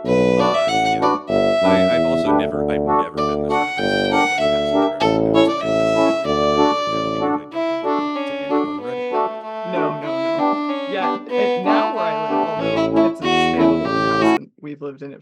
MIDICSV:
0, 0, Header, 1, 4, 480
1, 0, Start_track
1, 0, Key_signature, 2, "major"
1, 0, Tempo, 619835
1, 44, Time_signature, 2, 2, 24, 8
1, 5325, Tempo, 636267
1, 10977, End_track
2, 0, Start_track
2, 0, Title_t, "Fiddle"
2, 0, Program_c, 0, 110
2, 49, Note_on_c, 0, 71, 88
2, 311, Note_on_c, 0, 74, 81
2, 323, Note_off_c, 0, 71, 0
2, 423, Note_on_c, 0, 76, 84
2, 435, Note_off_c, 0, 74, 0
2, 527, Note_on_c, 0, 78, 86
2, 539, Note_off_c, 0, 76, 0
2, 654, Note_off_c, 0, 78, 0
2, 662, Note_on_c, 0, 78, 69
2, 717, Note_off_c, 0, 78, 0
2, 792, Note_on_c, 0, 74, 71
2, 889, Note_off_c, 0, 74, 0
2, 995, Note_on_c, 0, 76, 91
2, 1711, Note_off_c, 0, 76, 0
2, 2460, Note_on_c, 0, 74, 73
2, 2574, Note_off_c, 0, 74, 0
2, 2718, Note_on_c, 0, 78, 74
2, 2927, Note_on_c, 0, 79, 90
2, 2939, Note_off_c, 0, 78, 0
2, 3131, Note_off_c, 0, 79, 0
2, 3131, Note_on_c, 0, 79, 57
2, 3187, Note_on_c, 0, 78, 106
2, 3199, Note_off_c, 0, 79, 0
2, 3401, Note_off_c, 0, 78, 0
2, 3406, Note_on_c, 0, 76, 78
2, 3748, Note_off_c, 0, 76, 0
2, 3875, Note_on_c, 0, 69, 90
2, 3993, Note_off_c, 0, 69, 0
2, 4139, Note_on_c, 0, 73, 90
2, 4242, Note_off_c, 0, 73, 0
2, 4245, Note_on_c, 0, 74, 66
2, 4346, Note_on_c, 0, 76, 87
2, 4358, Note_off_c, 0, 74, 0
2, 4832, Note_off_c, 0, 76, 0
2, 4851, Note_on_c, 0, 74, 89
2, 5556, Note_off_c, 0, 74, 0
2, 5816, Note_on_c, 0, 64, 67
2, 6054, Note_off_c, 0, 64, 0
2, 6073, Note_on_c, 0, 62, 66
2, 6290, Note_on_c, 0, 61, 61
2, 6301, Note_off_c, 0, 62, 0
2, 6556, Note_on_c, 0, 62, 53
2, 6567, Note_off_c, 0, 61, 0
2, 6772, Note_off_c, 0, 62, 0
2, 6780, Note_on_c, 0, 59, 69
2, 7035, Note_on_c, 0, 57, 59
2, 7046, Note_off_c, 0, 59, 0
2, 7251, Note_off_c, 0, 57, 0
2, 7254, Note_on_c, 0, 57, 57
2, 7697, Note_off_c, 0, 57, 0
2, 7711, Note_on_c, 0, 64, 71
2, 7973, Note_on_c, 0, 62, 68
2, 7984, Note_off_c, 0, 64, 0
2, 8201, Note_on_c, 0, 61, 71
2, 8212, Note_off_c, 0, 62, 0
2, 8446, Note_off_c, 0, 61, 0
2, 8450, Note_on_c, 0, 62, 60
2, 8549, Note_off_c, 0, 62, 0
2, 8661, Note_on_c, 0, 59, 84
2, 8906, Note_off_c, 0, 59, 0
2, 8939, Note_on_c, 0, 57, 79
2, 9140, Note_off_c, 0, 57, 0
2, 9158, Note_on_c, 0, 57, 71
2, 9638, Note_on_c, 0, 61, 92
2, 9649, Note_off_c, 0, 57, 0
2, 9766, Note_off_c, 0, 61, 0
2, 9770, Note_on_c, 0, 64, 67
2, 9827, Note_off_c, 0, 64, 0
2, 9917, Note_on_c, 0, 64, 70
2, 10012, Note_off_c, 0, 64, 0
2, 10116, Note_on_c, 0, 66, 86
2, 10359, Note_off_c, 0, 66, 0
2, 10390, Note_on_c, 0, 64, 70
2, 10588, Note_on_c, 0, 67, 86
2, 10600, Note_off_c, 0, 64, 0
2, 10861, Note_on_c, 0, 66, 88
2, 10872, Note_off_c, 0, 67, 0
2, 10977, Note_off_c, 0, 66, 0
2, 10977, End_track
3, 0, Start_track
3, 0, Title_t, "Accordion"
3, 0, Program_c, 1, 21
3, 300, Note_on_c, 1, 62, 55
3, 306, Note_on_c, 1, 66, 50
3, 312, Note_on_c, 1, 71, 62
3, 400, Note_off_c, 1, 62, 0
3, 403, Note_off_c, 1, 66, 0
3, 406, Note_off_c, 1, 71, 0
3, 781, Note_on_c, 1, 62, 57
3, 781, Note_on_c, 1, 66, 49
3, 788, Note_on_c, 1, 71, 64
3, 880, Note_off_c, 1, 62, 0
3, 880, Note_off_c, 1, 66, 0
3, 884, Note_off_c, 1, 71, 0
3, 1266, Note_on_c, 1, 67, 57
3, 1268, Note_on_c, 1, 62, 57
3, 1268, Note_on_c, 1, 71, 60
3, 1363, Note_off_c, 1, 67, 0
3, 1364, Note_off_c, 1, 71, 0
3, 1365, Note_off_c, 1, 62, 0
3, 1747, Note_on_c, 1, 62, 67
3, 1753, Note_on_c, 1, 67, 62
3, 1759, Note_on_c, 1, 71, 67
3, 1846, Note_off_c, 1, 62, 0
3, 1849, Note_off_c, 1, 67, 0
3, 1852, Note_off_c, 1, 71, 0
3, 2222, Note_on_c, 1, 62, 69
3, 2228, Note_on_c, 1, 66, 55
3, 2231, Note_on_c, 1, 69, 76
3, 2324, Note_off_c, 1, 62, 0
3, 2327, Note_off_c, 1, 66, 0
3, 2329, Note_off_c, 1, 69, 0
3, 2707, Note_on_c, 1, 62, 56
3, 2710, Note_on_c, 1, 66, 47
3, 2712, Note_on_c, 1, 69, 62
3, 2807, Note_off_c, 1, 62, 0
3, 2808, Note_off_c, 1, 66, 0
3, 2809, Note_off_c, 1, 69, 0
3, 3177, Note_on_c, 1, 62, 64
3, 3185, Note_on_c, 1, 67, 52
3, 3186, Note_on_c, 1, 70, 69
3, 3281, Note_off_c, 1, 62, 0
3, 3285, Note_off_c, 1, 67, 0
3, 3286, Note_off_c, 1, 70, 0
3, 3665, Note_on_c, 1, 62, 61
3, 3669, Note_on_c, 1, 67, 52
3, 3675, Note_on_c, 1, 70, 61
3, 3763, Note_off_c, 1, 62, 0
3, 3765, Note_off_c, 1, 67, 0
3, 3768, Note_off_c, 1, 70, 0
3, 4136, Note_on_c, 1, 61, 54
3, 4137, Note_on_c, 1, 64, 55
3, 4146, Note_on_c, 1, 69, 71
3, 4237, Note_off_c, 1, 61, 0
3, 4238, Note_off_c, 1, 64, 0
3, 4242, Note_off_c, 1, 69, 0
3, 4610, Note_on_c, 1, 61, 54
3, 4617, Note_on_c, 1, 64, 60
3, 4619, Note_on_c, 1, 69, 69
3, 4714, Note_off_c, 1, 61, 0
3, 4717, Note_off_c, 1, 64, 0
3, 4718, Note_off_c, 1, 69, 0
3, 5093, Note_on_c, 1, 62, 63
3, 5094, Note_on_c, 1, 66, 57
3, 5099, Note_on_c, 1, 69, 67
3, 5196, Note_off_c, 1, 62, 0
3, 5197, Note_off_c, 1, 66, 0
3, 5199, Note_off_c, 1, 69, 0
3, 5576, Note_on_c, 1, 62, 60
3, 5579, Note_on_c, 1, 66, 58
3, 5586, Note_on_c, 1, 69, 79
3, 5678, Note_off_c, 1, 62, 0
3, 5680, Note_off_c, 1, 66, 0
3, 5683, Note_off_c, 1, 69, 0
3, 6047, Note_on_c, 1, 62, 45
3, 6054, Note_on_c, 1, 66, 46
3, 6058, Note_on_c, 1, 69, 57
3, 6157, Note_off_c, 1, 62, 0
3, 6160, Note_off_c, 1, 66, 0
3, 6162, Note_off_c, 1, 69, 0
3, 6548, Note_on_c, 1, 62, 55
3, 6557, Note_on_c, 1, 66, 48
3, 6559, Note_on_c, 1, 69, 51
3, 6647, Note_off_c, 1, 62, 0
3, 6652, Note_off_c, 1, 66, 0
3, 6653, Note_off_c, 1, 69, 0
3, 7015, Note_on_c, 1, 62, 46
3, 7019, Note_on_c, 1, 66, 52
3, 7023, Note_on_c, 1, 69, 53
3, 7119, Note_off_c, 1, 62, 0
3, 7121, Note_off_c, 1, 66, 0
3, 7124, Note_off_c, 1, 69, 0
3, 7495, Note_on_c, 1, 62, 48
3, 7502, Note_on_c, 1, 66, 43
3, 7507, Note_on_c, 1, 69, 55
3, 7598, Note_off_c, 1, 62, 0
3, 7602, Note_off_c, 1, 66, 0
3, 7604, Note_off_c, 1, 69, 0
3, 7971, Note_on_c, 1, 59, 60
3, 7977, Note_on_c, 1, 62, 51
3, 7977, Note_on_c, 1, 67, 57
3, 8073, Note_off_c, 1, 59, 0
3, 8076, Note_off_c, 1, 62, 0
3, 8076, Note_off_c, 1, 67, 0
3, 8442, Note_on_c, 1, 59, 42
3, 8442, Note_on_c, 1, 62, 43
3, 8450, Note_on_c, 1, 67, 58
3, 8546, Note_off_c, 1, 59, 0
3, 8546, Note_off_c, 1, 62, 0
3, 8550, Note_off_c, 1, 67, 0
3, 8927, Note_on_c, 1, 59, 59
3, 8927, Note_on_c, 1, 62, 56
3, 8931, Note_on_c, 1, 67, 67
3, 9028, Note_off_c, 1, 59, 0
3, 9028, Note_off_c, 1, 62, 0
3, 9030, Note_off_c, 1, 67, 0
3, 9407, Note_on_c, 1, 59, 47
3, 9414, Note_on_c, 1, 62, 46
3, 9417, Note_on_c, 1, 67, 57
3, 9509, Note_off_c, 1, 59, 0
3, 9512, Note_off_c, 1, 62, 0
3, 9514, Note_off_c, 1, 67, 0
3, 9885, Note_on_c, 1, 57, 48
3, 9895, Note_on_c, 1, 61, 50
3, 9898, Note_on_c, 1, 64, 63
3, 9990, Note_off_c, 1, 57, 0
3, 9995, Note_off_c, 1, 61, 0
3, 9996, Note_off_c, 1, 64, 0
3, 10370, Note_on_c, 1, 57, 47
3, 10374, Note_on_c, 1, 61, 44
3, 10381, Note_on_c, 1, 64, 62
3, 10474, Note_off_c, 1, 57, 0
3, 10476, Note_off_c, 1, 61, 0
3, 10480, Note_off_c, 1, 64, 0
3, 10857, Note_on_c, 1, 57, 62
3, 10861, Note_on_c, 1, 61, 52
3, 10866, Note_on_c, 1, 64, 63
3, 10958, Note_off_c, 1, 57, 0
3, 10960, Note_off_c, 1, 61, 0
3, 10963, Note_off_c, 1, 64, 0
3, 10977, End_track
4, 0, Start_track
4, 0, Title_t, "Tuba"
4, 0, Program_c, 2, 58
4, 34, Note_on_c, 2, 35, 89
4, 347, Note_off_c, 2, 35, 0
4, 515, Note_on_c, 2, 33, 56
4, 829, Note_off_c, 2, 33, 0
4, 992, Note_on_c, 2, 31, 89
4, 1164, Note_off_c, 2, 31, 0
4, 1247, Note_on_c, 2, 42, 72
4, 1453, Note_off_c, 2, 42, 0
4, 1472, Note_on_c, 2, 40, 59
4, 1712, Note_off_c, 2, 40, 0
4, 1732, Note_on_c, 2, 38, 71
4, 1938, Note_off_c, 2, 38, 0
4, 1958, Note_on_c, 2, 38, 85
4, 2274, Note_off_c, 2, 38, 0
4, 2439, Note_on_c, 2, 38, 75
4, 2754, Note_off_c, 2, 38, 0
4, 2923, Note_on_c, 2, 31, 80
4, 3236, Note_off_c, 2, 31, 0
4, 3401, Note_on_c, 2, 38, 60
4, 3713, Note_off_c, 2, 38, 0
4, 3882, Note_on_c, 2, 33, 93
4, 4192, Note_off_c, 2, 33, 0
4, 4356, Note_on_c, 2, 33, 69
4, 4669, Note_off_c, 2, 33, 0
4, 4836, Note_on_c, 2, 38, 90
4, 5151, Note_off_c, 2, 38, 0
4, 5315, Note_on_c, 2, 33, 56
4, 5630, Note_off_c, 2, 33, 0
4, 9623, Note_on_c, 2, 33, 64
4, 9941, Note_off_c, 2, 33, 0
4, 10104, Note_on_c, 2, 40, 63
4, 10595, Note_on_c, 2, 33, 71
4, 10606, Note_off_c, 2, 40, 0
4, 10909, Note_off_c, 2, 33, 0
4, 10977, End_track
0, 0, End_of_file